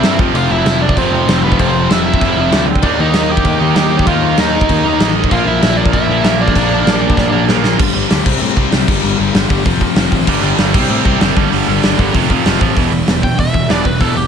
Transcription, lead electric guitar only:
0.00 0.16 E4 medium
0.00 0.16 E5 loud
0.36 0.50 F4 medium
0.36 0.51 F5 loud
0.51 0.80 E4 medium
0.51 0.83 E5 medium
0.81 0.96 D4 medium
0.81 0.98 D5 medium
0.98 1.41 C4 medium
0.98 1.43 C5 medium
1.44 1.58 B3 medium
1.44 1.59 B4 medium
1.59 1.87 C4 medium
1.59 1.91 C5 medium
1.91 2.05 E4 medium
1.91 2.05 E5 medium
2.06 2.64 E4 medium
2.06 2.64 E5 loud
2.83 2.98 D4 medium
2.83 3.01 D5 medium
3.00 3.28 D#4 medium
3.00 3.31 D#5 medium
3.31 3.74 G4 medium
3.31 3.74 G5 loud
3.75 4.05 G4 medium
3.75 4.07 G5 loud
4.07 4.36 F4 medium
4.07 4.39 F5 medium
4.40 5.12 D#4 medium
4.40 5.12 D#5 medium
5.31 5.46 F4 medium
5.31 5.47 F5 medium
5.47 5.76 E4 medium
5.47 5.79 E5 medium
5.77 5.83 D4 medium
5.77 5.82 D5 loud
5.93 6.36 E4 medium
5.93 6.41 E5 loud
6.41 7.45 D4 medium
6.41 7.45 D5 medium
13.24 13.39 G5 medium
13.40 13.69 E5 loud
13.71 13.86 D5 medium
13.86 14.01 B4 medium
14.01 14.16 A4 medium
14.17 14.27 G4 medium

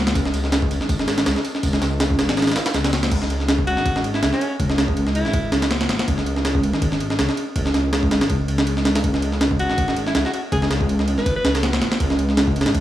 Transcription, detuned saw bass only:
0.00 0.14 C#2 medium
0.15 0.79 C#2 loud
0.81 1.07 G#1 loud
1.08 1.25 G#1 medium
1.26 1.35 C#2 medium
1.63 2.27 C#2 loud
2.29 2.55 G#1 loud
2.74 3.10 C#2 medium
3.12 3.76 C#2 loud
3.77 4.03 G#1 medium
4.04 4.21 G#1 medium
4.23 4.32 C#2 medium
4.60 5.24 C#2 loud
5.25 5.51 G#1 loud
5.52 5.88 C#2 loud
5.89 5.98 G#1 medium
6.08 6.72 C#2 loud
6.73 6.99 G#1 loud
7.00 7.17 G#1 medium
7.19 7.28 C#2 medium
7.56 8.20 C#2 loud
8.21 8.29 G#1 loud
8.30 9.03 C#2 loud
9.04 9.68 C#2 loud
9.70 9.95 G#1 loud
9.97 10.14 G#1 medium
10.15 10.24 C#2 medium
10.52 11.16 C#2 loud
11.18 11.44 G#1 loud
11.45 11.80 C#2 loud
11.82 11.91 G#1 medium
12.00 12.64 C#2 loud
12.66 12.80 G#1 loud

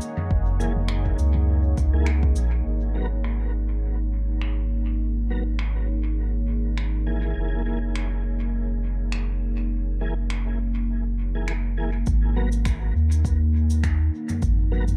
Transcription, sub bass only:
0.31 1.16 F#1 loud
1.19 1.75 C#2 medium
1.77 2.35 C#2 medium
2.36 2.62 A#1 medium
2.66 7.34 G#1 medium
7.36 12.04 F#1 medium
12.07 12.93 G#1 loud
12.95 14.10 D#2 medium
14.42 14.97 G#1 loud

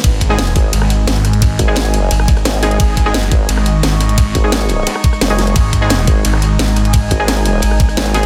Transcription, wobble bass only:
0.56 0.72 G#1 loud
1.59 2.10 G#1 loud
2.45 2.79 G#1 loud
3.32 3.47 G#1 loud
4.35 4.85 G#1 loud
5.21 5.54 F#1 loud
6.08 6.23 G#1 loud
7.11 7.61 G#1 loud
7.97 8.25 G#1 loud

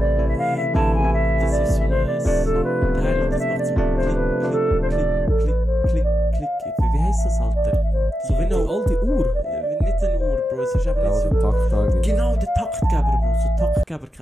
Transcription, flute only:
0.00 0.27 D5 medium
0.28 0.36 E5 medium
0.38 0.54 F5 medium
0.56 0.72 E5 medium
0.75 0.91 A5 medium
0.94 1.10 G#5 medium
1.13 1.48 E5 medium
1.50 1.77 D5 medium
1.79 1.87 E5 medium
1.89 2.05 C5 loud
2.06 2.23 D5 medium
2.26 2.42 D5 medium
2.44 2.61 A4 medium
2.63 2.99 B4 medium
3.01 3.29 C5 loud
3.30 3.38 D5 medium
3.39 3.55 E5 medium
3.58 3.74 D5 medium
3.77 3.93 D5 medium
3.96 4.12 C5 medium
4.14 4.50 B4 medium
4.52 4.79 A4 medium
4.81 4.89 C5 medium
4.90 5.26 D5 medium
5.28 5.44 A4 medium
5.46 5.63 B4 medium
5.65 6.01 C5 medium
6.03 6.30 D5 medium
6.32 6.40 E5 medium
6.41 6.57 F5 medium
6.60 6.76 E5 medium
6.79 6.95 A5 medium
6.97 7.14 G#5 medium
7.17 7.52 E5 medium
7.55 7.82 D5 medium
7.83 7.91 E5 medium
7.92 8.08 C5 medium
8.10 8.27 E5 medium
8.30 8.46 E5 medium
8.49 8.65 A4 medium
8.67 9.03 B4 medium
9.05 9.32 C5 medium
9.34 9.42 D5 medium
9.43 9.59 E5 medium
9.62 9.78 D5 medium
9.81 9.97 E5 medium
9.99 10.16 D5 medium
10.19 10.54 C5 medium
10.56 10.83 B4 medium
10.84 10.92 C5 medium
10.94 11.29 D5 medium
11.31 11.48 A4 medium
11.51 11.67 B4 medium
11.69 12.05 C5 medium
12.07 12.34 D5 medium
12.35 12.43 E5 medium
12.45 12.61 F5 medium
12.63 12.80 E5 medium
12.82 12.99 A5 medium
13.01 13.18 G#5 medium
13.20 13.56 E5 medium
13.58 13.83 D5 medium

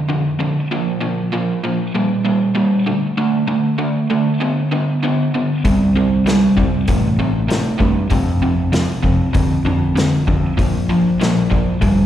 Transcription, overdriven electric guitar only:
0.09 0.37 F2 medium
0.09 0.38 D3 medium
0.39 0.68 F2 medium
0.39 0.68 D3 medium
0.71 0.99 A#2 medium
0.71 1.00 F3 loud
1.01 1.29 A#2 medium
1.01 1.30 F3 medium
1.33 1.61 A#2 medium
1.33 1.61 F3 medium
1.65 1.92 A#2 medium
1.65 1.92 F3 medium
1.95 2.23 A#2 medium
1.95 2.23 G3 medium
2.25 2.53 A#2 medium
2.25 2.53 G3 medium
2.55 2.83 A#2 medium
2.55 2.84 G3 medium
2.87 3.14 D3 medium
2.87 3.15 A3 medium
3.18 3.45 D3 medium
3.18 3.46 A3 medium
3.48 3.76 D3 medium
3.48 3.76 A3 medium
3.78 4.07 D3 medium
3.78 4.07 A3 medium
4.10 4.38 D3 medium
4.10 4.38 A3 medium
4.41 4.68 D3 medium
4.41 4.69 B3 medium
4.72 5.00 D3 medium
4.72 5.00 B3 medium
5.04 5.31 D3 medium
5.04 5.31 B3 medium
5.35 5.62 D3 medium
5.35 5.62 B3 medium
5.66 5.92 C3 medium
5.66 5.93 G3 medium
5.96 6.23 C3 medium
5.96 6.23 G3 medium
6.26 6.54 C3 medium
6.26 6.54 G3 medium
6.57 6.84 C3 medium
6.57 6.85 G3 medium
6.88 7.15 C3 medium
6.88 7.16 A3 medium
7.20 7.47 C3 medium
7.20 7.47 A3 medium
7.49 7.77 C3 medium
7.49 7.77 A3 medium
7.79 8.07 C3 medium
7.79 8.08 A3 medium
8.11 8.39 F2 medium
8.11 8.39 C3 medium
8.42 8.70 F2 medium
8.42 8.70 C3 medium
8.72 9.00 F2 medium
8.72 9.00 C3 medium
9.03 9.31 F2 medium
9.03 9.31 C3 medium
9.33 9.62 F2 medium
9.33 9.62 D3 medium
9.65 9.93 F2 medium
9.65 9.93 D3 medium
9.96 10.24 F2 medium
9.96 10.24 D3 medium
10.28 10.55 F2 medium
10.28 10.55 D3 medium
10.58 10.86 A#2 medium
10.58 10.86 F3 medium
10.89 11.17 A#2 medium
10.89 11.17 F3 medium
11.20 11.47 A#2 medium
11.20 11.48 F3 medium
11.50 11.78 A#2 medium
11.50 11.78 F3 medium
11.81 12.06 A#2 medium
11.81 12.06 G3 medium

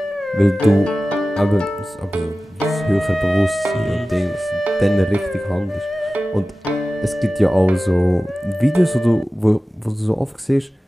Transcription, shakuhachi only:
0.00 0.13 D5 medium
0.12 0.65 C5 medium
0.63 0.74 C#5 medium
0.74 2.13 D5 medium
2.61 4.04 D#5 medium
4.09 4.20 D#5 medium
4.18 5.20 D5 medium
5.18 5.66 C5 medium
5.67 6.38 D5 medium
6.69 7.74 D5 medium
7.72 8.24 C5 medium
8.25 9.23 D5 medium

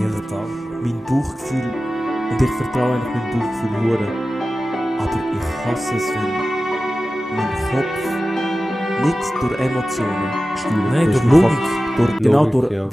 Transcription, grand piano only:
0.00 1.43 C2 soft
0.00 0.67 C4 soft
0.00 0.67 E4 soft
0.00 0.67 G4 soft
0.71 1.36 C4 soft
0.71 1.36 E4 soft
0.71 1.37 G4 soft
1.05 2.35 A5 medium
1.40 1.72 D2 soft
1.73 2.03 D4 soft
1.73 2.03 F#4 soft
2.07 2.37 A3 soft
2.07 2.37 D4 soft
2.07 2.37 F#4 soft
2.40 2.70 D4 soft
2.40 2.71 F#4 soft
2.40 2.71 C6 medium
2.73 3.03 A3 soft
2.73 3.04 D4 soft
2.73 3.04 F#4 medium
2.73 3.36 B5 medium
3.06 3.36 D4 soft
3.06 3.37 F#4 soft
3.40 3.72 C2 medium
3.40 4.37 A5 medium
3.74 4.04 E4 soft
3.74 4.04 G4 soft
4.07 4.37 C4 soft
4.07 4.37 E4 soft
4.07 4.37 G4 medium
4.40 4.70 E4 soft
4.40 4.71 G4 soft
4.40 4.71 G5 medium
4.73 5.03 C4 soft
4.73 5.03 E4 soft
4.73 5.03 G4 medium
4.73 5.04 F#5 medium
5.07 5.37 E4 soft
5.07 5.37 G4 medium
5.07 6.35 A5 medium
5.40 5.72 D2 medium
5.73 6.03 D4 soft
5.73 6.03 F#4 medium
6.07 6.36 A3 medium
6.07 6.36 D4 medium
6.07 6.37 F#4 medium
6.39 6.69 D4 soft
6.39 6.69 F#4 medium
6.39 6.70 C6 medium
6.71 7.01 A3 medium
6.71 7.02 D4 medium
6.71 7.02 F#4 medium
6.71 7.33 B5 medium
7.05 7.34 D4 medium
7.05 7.35 F#4 medium
7.38 7.70 E2 medium
7.38 8.32 A5 loud
7.72 8.01 B3 medium
7.72 8.01 F#4 medium
8.04 8.33 G3 medium
8.04 8.34 B3 medium
8.04 8.34 F#4 medium
8.36 8.66 F#3 medium
8.36 8.66 B3 medium
8.36 8.98 G5 loud
8.69 8.99 G3 medium
8.69 8.99 B3 medium
8.69 8.99 G4 medium
9.02 9.32 B3 medium
9.02 9.32 F#5 medium
9.02 9.18 B5 loud
9.20 9.35 C6 loud
9.35 9.67 D2 medium
9.35 10.29 D6 loud
9.67 9.97 D4 medium
9.67 9.97 F#4 medium
10.00 10.30 F#3 medium
10.00 10.30 D4 medium
10.00 10.30 F#4 medium
10.32 10.62 D4 medium
10.32 10.62 F#4 medium
10.32 11.26 C6 loud
10.64 10.94 F#3 medium
10.64 10.94 D4 medium
10.64 10.94 F#4 medium
10.97 11.26 D4 medium
10.97 11.27 F#4 medium
11.29 11.62 C2 medium
11.29 11.61 B5 loud
11.62 11.92 E4 medium
11.62 12.19 C6 loud
11.95 12.19 G3 medium
11.95 12.19 E4 medium

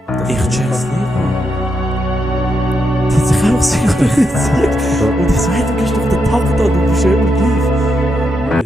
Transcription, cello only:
0.09 1.17 G#3 medium
1.16 2.24 F#3 soft
2.25 3.84 D4 medium
3.82 5.38 C#4 medium
5.36 6.40 A3 medium
6.41 7.44 A3 medium
7.42 8.51 B3 medium
8.49 8.61 E4 medium

